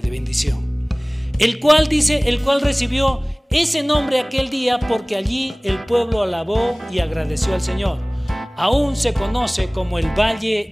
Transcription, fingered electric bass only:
X:1
M:4/4
L:1/16
Q:"Swing 16ths" 1/4=69
K:Am
V:1 name="Fingered electric bass" clef=bass
A,,,2 B,,,2 B,,,2 z2 A,,,2 G,,, z A,,,2 ^D,,, z | z16 | A,,,2 B,,,2 B,,,2 z2 A,,,2 G,,, z A,,,2 ^D,,, z |]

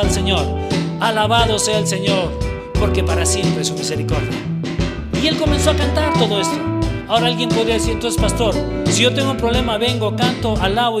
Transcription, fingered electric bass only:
X:1
M:4/4
L:1/16
Q:"Swing 16ths" 1/4=88
K:Em
V:1 name="Fingered electric bass" clef=bass
E,,4 E,3 A,,2 z E,2 z D,,2 z | E,,4 E,3 A,,2 z E,2 z D,,2 z | E,,4 E,3 A,,2 z E,2 z D,,2 z | A,,,4 A,,3 D,,2 z A,,2 z G,,,2 z |]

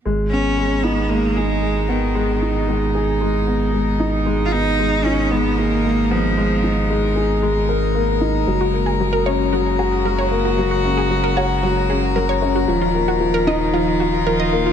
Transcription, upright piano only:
X:1
M:4/4
L:1/8
Q:1/4=114
K:G#dor
V:1 name="Upright piano"
G, B, G, D G, G G, B, | G, D G, G G, B, G, D | G, B, G, D G, G G, B, | G, D G, G G, A A, D |
F, A, F, C F, F F, A, | F, C F, F F, C F, C | E, A, E, D E, E E, A, |]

